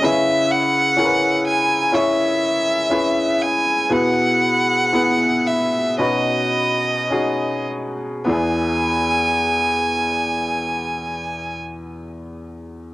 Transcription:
X:1
M:4/4
L:1/8
Q:1/4=55
K:E
V:1 name="Violin"
e f2 g e3 g | f3 e d3 z | g8 |]
V:2 name="Grand piano"
[CEGB]2 [CEG^AB]2 [CEGc]2 [CEGB]2 | [B,EGB]2 [B,EGB]2 [CDFB]2 [CDFG]2 | [B,EGB]8 |]
V:3 name="Grand piano" clef=bass
C,3 z4 z | B,,3 z B,,3 z | E,,8 |]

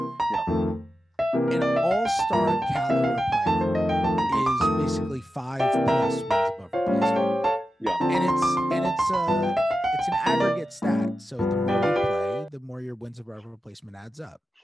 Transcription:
X:1
M:4/4
L:1/8
Q:1/4=212
K:Cmix
V:1 name="Grand piano"
c' b a2 z4 | e G B d e f g a | b a g f e f g _a | a c _e g a b c' d' |
_e'6 z [Gd=eg]- | [Gdeg] [Begb] [Aa]2 [Begb] z2 [Fc_df]- | [Fc_df] [A^c^ea] [G^Bcg]2 [Acea] z2 _b | a b c' d' c' e a c' |
=b a g e f ^f g a | b d z6 | z2 [G=Bdg] [FBdf] [GBdg]3 z |]
V:2 name="Grand piano" clef=bass
z3 [F,,_E,A,] z4 | z [C,E,B,]3 z4 | [G,,F,B,] z3 [C,E,B,] z3 | [F,,_E,A,]4 [F,,E,A,] z3 |
[F,,_E,A,]3 z4 z | [C,E,B,]3 z4 z | [A,,G,^C]3 z4 z | [D,F,C]4- [D,F,C] [D,F,C] z2 |
z [G,,F,=B,] z6 | [C,E,B,] z3 [A,,G,^C] z3 | [G,,F,=B,]3 z4 z |]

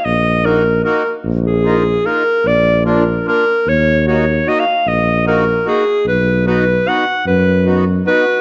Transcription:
X:1
M:3/4
L:1/16
Q:1/4=150
K:Ebm
V:1 name="Clarinet"
e4 B4 B3 z | z2 A6 B4 | =d4 B4 B4 | d4 d4 e f3 |
e4 B4 A4 | =B4 B4 ^f4 | =B4- B z3 B4 |]
V:2 name="Trumpet"
z12 | z12 | z12 | z12 |
z12 | z12 | z8 ^F4 |]
V:3 name="Accordion"
z4 [B,EG]2 z2 [B,EG]2 z2 | z4 [B,EF]2 z2 [B,EF]2 z2 | z4 [B,=DF]2 z2 [B,DF]2 z2 | z4 [B,EG]2 z2 [B,EG]2 z2 |
z4 [B,EG]2 z2 [B,EG]2 z2 | z4 [=B,^D^F]2 z2 [B,DF]2 z2 | z4 [=B,^D^F]2 z2 [B,DF]2 z2 |]
V:4 name="Tuba" clef=bass
B,,,12 | B,,,12 | B,,,12 | E,,12 |
B,,,12 | =B,,,12 | ^F,,12 |]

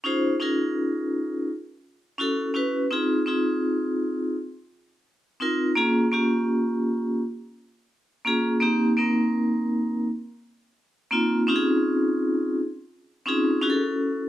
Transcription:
X:1
M:4/4
L:1/8
Q:"Swing 16ths" 1/4=84
K:Bbdor
V:1 name="Vibraphone"
[DEFAc] [DEFAB]3 z2 [^C=E^F=A] [CEF=B] | [CEFA] [CEFA]3 z3 [CEFB] | [B,DFA] [B,DFG]3 z3 [B,DFA] | [B,CEG] [B,CEB]3 z3 [B,CEF] |
[CDEFGA]3 z2 [CDEFA] [^C=E^FA=A]2 |]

